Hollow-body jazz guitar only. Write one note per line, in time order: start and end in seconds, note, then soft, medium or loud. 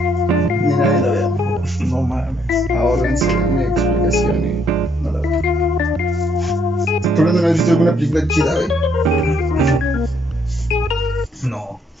0.29 0.46 F3 medium
0.29 0.46 G#3 medium
0.29 0.46 D4 medium
0.84 1.00 F3 medium
0.84 1.01 G#3 medium
0.84 1.01 D4 medium
3.21 3.54 F3 medium
3.21 3.54 G#3 medium
3.21 3.55 D4 medium
3.76 4.60 F3 soft
3.76 4.61 G#3 medium
3.76 4.61 D4 medium
4.67 4.84 F3 medium
4.67 4.84 G#3 medium
4.67 4.84 D4 medium
7.04 7.37 F3 medium
7.04 7.37 G#3 medium
7.04 7.38 D4 medium
7.59 7.92 F3 medium
7.59 7.92 G#3 medium
7.59 7.92 D4 medium
9.05 9.21 D#3 medium
9.05 9.21 A#3 soft
9.05 9.22 C#4 medium
9.05 9.22 G4 medium
9.59 9.75 D#3 medium
9.59 9.76 A#3 medium
9.59 9.76 C#4 medium
9.59 9.76 G4 medium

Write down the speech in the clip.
Ni nadie la vea, por favor. No mames. Ahórrense mi explicación y no la vean. ¿Tú, Brandon, has visto alguna película chida, güey? No.